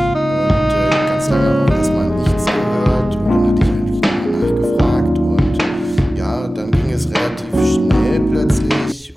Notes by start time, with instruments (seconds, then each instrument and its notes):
Already playing: tine electric piano C#3 G#3 A#3 C4 F4, tenor saxophone F4
0.15 tenor saxophone D#4
0.50 fingered electric bass A#1, kick
0.91 finger snap, snare
1.27 fingered electric bass G#1, tine electric piano C#3 G#3 A#3 C5, tenor saxophone C#4
1.32 tine electric piano F4
1.67 fingered electric bass F1, tine electric piano F3 G#3 B3, tenor saxophone D#4, kick
1.71 tine electric piano D#4 G4
2.09 tenor saxophone G#3
2.26 fingered electric bass F1, kick
2.47 finger snap, snare
2.86 fingered electric bass F1, kick
3.25 fingered electric bass A#1, tine electric piano G#3 A#3 C4 D4
3.30 tine electric piano F4
3.61 fingered electric bass G#1, kick
4.03 finger snap, snare
4.26 tine electric piano C4 G#4
4.42 fingered electric bass A#1, tine electric piano D4 A#4
4.64 tine electric piano F4 D5
4.78 fingered electric bass D#2, tine electric piano F#3 A#3 C#4 D#4, kick
4.83 tine electric piano F4
5.38 fingered electric bass C#2, kick
5.59 finger snap, snare
5.98 fingered electric bass C#2, kick
6.73 fingered electric bass D#2, kick
7.15 finger snap, snare
7.53 fingered electric bass C#2, tine electric piano F#3 A#3 C#4 D#4
7.58 tine electric piano F#4
7.89 fingered electric bass G#1, tine electric piano G#3 A#3 C4 D#4, kick
7.94 tine electric piano F#4
8.50 fingered electric bass F#1, kick
8.71 finger snap, snare